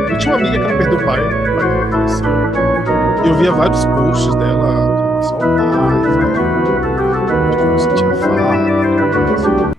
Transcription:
0.09 A1 A2 E5
0.25 F#5
0.40 B1 B2 E5
0.55 D5
0.70 C#2 C#3 C#5
0.85 B4
1.00 A1 A2 C#5
1.16 D5
1.31 C#5
1.46 B4
1.61 A1 A2 F#4 C5
1.92 E4 A4
2.24 D4 B4
2.55 A#1 A#2 C#4 C#5
2.87 B1 B2 D#4 A#4
3.19 C#2 C#3 E4
3.50 B1 B2 D#4 F#4
3.98 F#4
4.14 E4
4.30 D#4
5.42 E2 E3 E4 B4
5.58 A4
5.74 C2 C3 G4
5.90 A4
6.05 D2 D3 B4
6.21 C5
6.36 E2 E3 F#4 B4
6.67 C2 C3
6.83 A4
6.99 G4
7.14 A4
7.30 D#2 D#3 B4
7.60 E2 E3
7.92 F#2 F#3
8.22 G2 G3 E4 C5
8.38 D5
8.53 E5
8.68 D5
8.84 C5
8.99 B4
9.14 D2 D3 F#4 B4
9.29 C#2 C#3
9.45 B1 B2 D4 G4
9.60 D2 D3

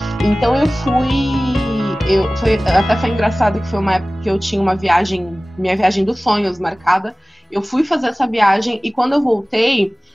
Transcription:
Already playing: A1 A2 G#4
0.00 E3 C#4
0.20 A1 E4 G#4, kick, floor tom
0.32 F#4
0.42 B3 D#5, floor tom
0.55 C#4
0.65 A1 E3 F#4, kick, snare, floor tom
0.87 C#4 C#5, mid tom
1.00 mid tom
1.10 C#2 C#3 B4, kick, floor tom
1.34 E4, floor tom, mid tom
1.55 C#3 G#4 C#5, kick, snare, mid tom
1.66 floor tom
1.79 E3 E4
2.00 C#2 G#4 B4, kick, floor tom
2.23 E4 C#5, floor tom
2.45 C#2 G#2 G#4, kick, snare
2.57 snare
2.67 E2 E3 G#4, kick, crash
2.73 G#3 B4
2.77 G#4 E5

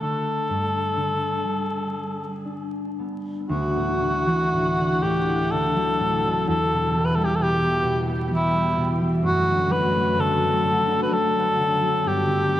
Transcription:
Already playing: A3
0.02 D3 A4
0.49 G2
0.97 D3
1.44 G3
2.45 D4
2.99 B3
3.49 D2 E3 D4 F#4 F#5
3.77 A2
4.01 D3
4.27 E3
4.52 A2
4.79 D3
5.02 A2 G4
5.27 E4
5.51 D3 A4
5.76 F#3
6.00 A2
6.24 D3
6.44 E2 B3 G4
6.48 A4
6.72 B2
6.95 E3
7.05 B4
7.15 G3 A4
7.24 G4
7.35 A4
7.40 B2 G4
7.62 E3
7.84 B2
8.07 B3
8.31 E3
8.35 E4
8.54 G3
8.77 B2
9.01 E3
9.21 F#2 D3 A3 F#4
9.25 F#4
9.48 D3
9.70 F#3 B4
9.93 A3
10.18 D3 A4
10.40 F#3
10.64 D3
10.87 D4
11.03 B4
11.12 F#3 A4
11.35 A3
11.59 D3
11.80 F#3
12.05 G2 B3 G4
12.27 D3
12.53 B3

